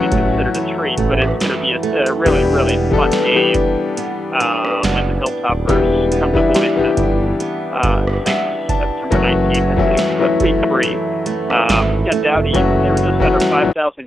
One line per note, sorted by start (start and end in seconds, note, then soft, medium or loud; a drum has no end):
0.00 2.26 F#2 medium
0.00 0.54 E3 medium
0.00 2.25 E3 medium
0.00 2.28 F#3 medium
0.00 0.11 A3 medium
0.00 2.28 A3 medium
0.00 2.28 C#4 medium
0.00 2.35 C#4 medium
0.00 2.28 E4 loud
0.00 1.46 F#4 loud
0.00 2.28 A4 loud
0.12 0.47 A1 medium
0.12 0.96 A3 medium
0.12 kick loud
0.12 closed hi-hat medium
0.54 1.40 E3 medium
0.54 closed hi-hat medium
0.97 1.33 A1 medium
0.97 1.82 A3 medium
0.97 kick medium
0.97 closed hi-hat medium
1.22 cross-stick medium
1.40 2.26 E3 medium
1.40 snare loud
1.40 closed hi-hat medium
1.83 2.35 A3 medium
1.83 closed hi-hat soft
2.06 closed hi-hat medium
2.25 2.96 E1 loud
2.25 2.85 E3 medium
2.25 5.69 E3 medium
2.25 2.85 G3 medium
2.25 2.85 B3 medium
2.25 2.86 D4 medium
2.25 2.86 G4 medium
2.25 kick loud
2.25 closed hi-hat medium
2.25 crash loud
2.69 3.96 B3 medium
2.69 closed hi-hat medium
2.90 3.30 E3 medium
2.90 3.30 G3 medium
2.90 3.30 B3 medium
2.90 3.31 D4 medium
2.90 3.31 A4 loud
2.90 kick loud
3.12 6.54 G4 medium
3.12 snare loud
3.12 closed hi-hat medium
3.33 4.88 E3 medium
3.33 4.88 G3 medium
3.33 4.88 B3 medium
3.33 4.89 D4 medium
3.33 4.89 G4 medium
3.54 4.39 D4 medium
3.54 kick loud
3.54 closed hi-hat medium
3.97 4.82 B3 medium
3.97 closed hi-hat medium
4.40 5.25 D4 medium
4.40 closed hi-hat medium
4.65 cross-stick medium
4.83 5.18 F#1 loud
4.83 6.11 B3 medium
4.83 snare loud
4.83 closed hi-hat medium
5.26 6.97 D4 medium
5.26 closed hi-hat medium
5.49 5.65 D#1 medium
5.67 6.39 E1 loud
5.67 6.27 E3 medium
5.67 9.15 E3 medium
5.67 6.28 G3 medium
5.67 6.28 B3 medium
5.67 6.28 D4 medium
5.67 6.29 G4 loud
5.67 kick loud
5.67 closed hi-hat medium
6.12 7.39 B3 medium
6.12 closed hi-hat medium
6.33 6.72 E3 medium
6.33 6.73 G3 medium
6.33 6.73 B3 medium
6.33 6.73 D4 medium
6.33 6.74 E4 loud
6.33 kick loud
6.55 9.21 G4 medium
6.55 snare loud
6.55 closed hi-hat medium
6.76 6.86 G1 medium
6.76 8.30 E3 medium
6.76 8.31 G3 medium
6.76 8.31 B3 medium
6.76 8.31 D4 medium
6.76 8.32 G4 medium
6.97 7.33 G1 medium
6.97 7.82 D4 medium
6.97 kick loud
6.97 closed hi-hat medium
7.40 8.25 B3 medium
7.40 closed hi-hat medium
7.83 8.18 G1 medium
7.83 8.68 D4 medium
7.83 kick medium
7.83 closed hi-hat medium
8.07 cross-stick medium
8.26 9.21 B3 medium
8.26 8.66 E5 medium
8.26 snare loud
8.26 closed hi-hat medium
8.69 9.21 D4 medium
8.69 9.09 A5 medium
8.69 kick loud
8.69 closed hi-hat medium
9.10 9.82 F#1 loud
9.10 12.53 F#2 medium
9.10 9.70 E3 medium
9.10 9.71 F#3 medium
9.10 9.71 A3 medium
9.10 9.71 C#4 medium
9.10 9.72 F#4 loud
9.10 kick loud
9.10 closed hi-hat medium
9.54 10.83 E3 medium
9.54 closed hi-hat medium
9.76 10.15 E3 medium
9.76 10.16 F#3 medium
9.76 10.16 A3 medium
9.76 10.16 C#4 medium
9.76 10.17 E4 loud
9.76 kick loud
9.97 13.39 C#4 medium
9.97 snare loud
9.97 closed hi-hat medium
10.19 11.73 E3 medium
10.19 11.74 F#3 medium
10.19 11.74 A3 medium
10.19 11.75 C#4 medium
10.19 11.75 E4 medium
10.40 11.25 A3 medium
10.40 kick loud
10.40 closed hi-hat medium
10.83 11.68 E3 medium
10.83 closed hi-hat medium
11.26 12.11 A3 medium
11.26 closed hi-hat medium
11.50 cross-stick medium
11.69 12.04 G#1 loud
11.69 12.97 E3 medium
11.69 snare loud
11.69 closed hi-hat medium
12.12 13.73 A3 medium
12.12 closed hi-hat medium
12.35 12.51 F1 medium
12.53 13.25 F#1 loud
12.53 13.73 F#2 medium
12.53 13.13 E3 medium
12.53 13.13 F#3 medium
12.53 13.14 A3 medium
12.53 13.14 C#4 medium
12.53 13.14 F#4 loud
12.53 kick loud
12.53 closed hi-hat medium
12.97 13.73 E3 medium
12.97 closed hi-hat medium
13.19 13.58 E3 medium
13.19 13.59 F#3 medium
13.19 13.59 A3 medium
13.19 13.59 C#4 medium
13.19 13.60 F#4 loud
13.19 kick loud
13.19 cross-stick medium
13.40 13.73 C#4 medium
13.40 snare loud
13.40 closed hi-hat medium
13.62 13.71 A1 medium
13.62 13.73 E3 medium
13.62 13.73 F#3 medium
13.62 13.73 A3 medium
13.62 13.73 C#4 medium
13.62 13.70 D4 medium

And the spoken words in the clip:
be considered a treat, but it's going to be a, a really really fun game uh, when the Hilltoppers come to Bloomington. Uh, I think September 19th, I think, but week three. Um, yeah, Doughty, they were just under 5,000